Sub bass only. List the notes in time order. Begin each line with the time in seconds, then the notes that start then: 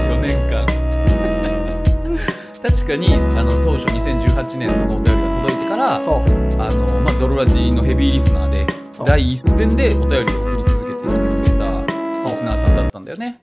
Already playing: B1
0.28 B1
1.08 E1
2.69 F#1
3.08 C#2
3.88 G#1
4.68 F#1
5.07 F#1
6.10 A#1
6.28 B1
6.68 B1
7.48 C#2
9.09 D#2
9.48 C#2
10.28 G#1
11.08 F#1
11.47 F#1
12.50 A#1
12.68 B1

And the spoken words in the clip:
4年間 確かにあの当初2018年そのお便りが届いてから。あの、まあ、ドロラジのヘビーリスナーで第一線でお便りを送り続けてきてくれたリスナーさんだったんだよね。